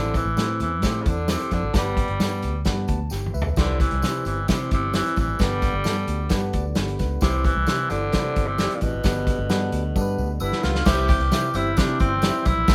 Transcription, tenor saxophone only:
Already playing: D3
0.17 E3
0.62 E3
0.86 C3
1.02 C#3
1.08 D3
1.30 C3
1.53 D3
1.77 G3
3.59 D3
3.81 E3
4.26 E3
4.49 C3
4.73 C3
4.95 E3
5.20 E3
5.41 G3
7.22 C3
7.45 E3
7.90 D3
8.47 C3
8.75 A#2
8.82 B2
10.42 E4
10.63 F4
10.86 G4
11.09 G4
11.56 E4
11.78 D4
12.00 C4
12.47 E4

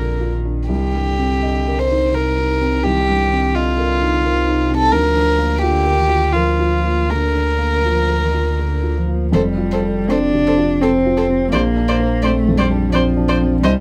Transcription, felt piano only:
Already playing: A#1 F2 D4 F4 A#4
0.20 F4
0.45 D4
0.69 C2
0.95 G2
1.19 C4
1.42 D#5
1.67 A#4
1.91 D#4
2.14 A#4
2.38 D#4
2.61 C4
2.85 C2
3.09 G2
3.32 C4
3.55 D#5
3.78 A#4
4.02 D#4
4.24 A#4
4.47 D#4
4.71 C4
4.92 D2
5.15 D3
5.38 A#3
5.63 F4
5.85 A#4
6.09 F4
6.34 A#4
6.59 F4
6.84 A#3
7.09 D2
7.35 D3
7.59 A#3
7.85 F4
8.09 A#4
8.34 F4
8.59 A#4
8.83 F4
9.07 A#3
9.32 F2
9.57 F4
9.83 A4
10.08 C4
10.34 C3
10.57 F4
10.82 C4
11.06 F4
11.29 C4
11.53 A#1
11.77 D4
12.00 C5
12.24 C4
12.48 F2
12.71 D4
12.94 C4
13.17 D4
13.41 C4
13.63 C2

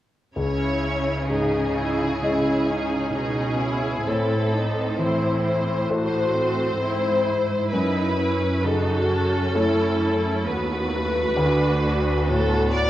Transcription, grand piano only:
0.36 C#2
1.30 G#2
2.23 G#3 E4 D#5
4.07 A2
4.98 E3
5.90 E4 A4 C5
7.73 F#2
8.63 C#3
9.55 A3 E4 C#5
11.37 D2
12.29 A2

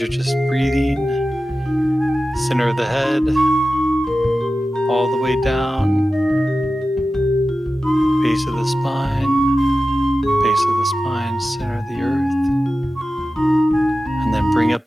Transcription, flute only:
0.27 F5
0.97 G5
2.00 G#5
2.08 G5
2.14 G#5
2.33 A#5
3.03 C6
3.35 C#6
4.04 C6
4.73 A#5
5.42 G5
6.11 D#5
7.84 C6
8.54 A#5
9.23 C#6
9.57 C6
10.26 C#6
10.93 A#5
11.62 G#5
12.96 C#6
13.01 C6
13.36 A#5
13.72 G#5
14.07 A#5

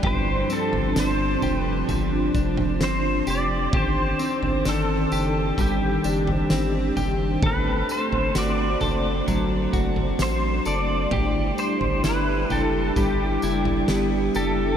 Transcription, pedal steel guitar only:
0.06 C5
0.53 A4
1.00 C5
1.59 B4
2.83 C5
3.30 D5
3.76 C5
4.69 A4
5.61 G4
7.46 B4
7.91 C5
8.38 D5
10.22 C5
10.67 D5
11.59 C5
12.04 B4
12.52 A4
12.97 G4
14.36 A4

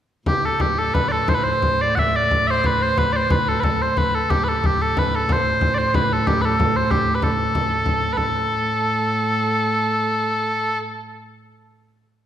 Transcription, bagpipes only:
0.27 G4
0.46 A4
0.61 G4
0.79 A4
0.94 B4
1.08 A4 D5
1.29 C5
1.34 B4
1.43 C5
1.82 D5
1.95 E5 F#5
2.16 D5
2.47 C5 E5
2.66 B4
2.82 C5
2.98 B4
3.13 C5 D5
3.31 B4
3.49 A4
3.60 A4 B4
3.82 C5
3.97 B4
4.15 A4
4.30 G4
4.44 B4
4.49 A4
4.66 G4
4.82 A4
4.99 B4
5.15 A4
5.32 C5
5.75 C5 D5
5.95 B4
6.13 A4
6.27 G4
6.42 A4 B4
6.76 C5
6.91 G4
7.15 B4
7.23 A4
8.13 B4
8.17 A4

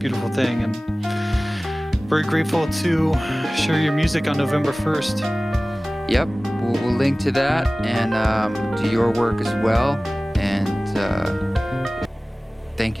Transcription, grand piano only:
0.13 G4
0.44 D#4
1.04 F4
1.64 G4
2.24 G4
2.54 D#4
3.13 F4
3.73 G4
4.34 G4
4.64 D#4
5.24 F4
5.85 G4
6.44 G4
6.74 D#4
7.34 F4
7.94 G4
8.55 G4
8.84 D#4
9.45 F4
10.05 G4
10.66 G4
10.96 D#4
11.56 F4

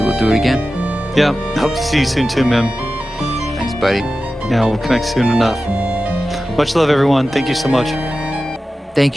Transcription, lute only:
Already playing: A#2 A#3 D4 D5
0.30 D3
0.72 F3
1.13 G3
1.55 D#3
1.95 C3
2.32 A#3 F4 D5
2.37 A#2
2.78 C3
3.19 D3
3.60 A#2
3.97 D#4 F4 C5
4.01 C3
4.41 A2
4.77 D4 F4 A#4
4.82 D3
5.22 A#2
5.64 G2
6.05 F2
6.47 A2
6.88 C3
7.24 A#3 D#4 A#4
7.28 D#3

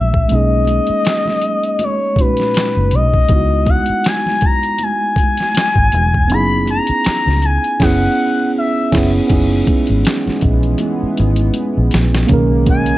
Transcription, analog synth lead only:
Already playing: E5
0.33 D#5
1.84 C#5
2.20 B4
2.95 D#5
3.69 F#5
4.07 G#5
4.45 A#5
4.83 G#5
6.34 B5
6.70 A#5
7.45 G#5
7.82 F#5
8.58 E5
12.70 G#5

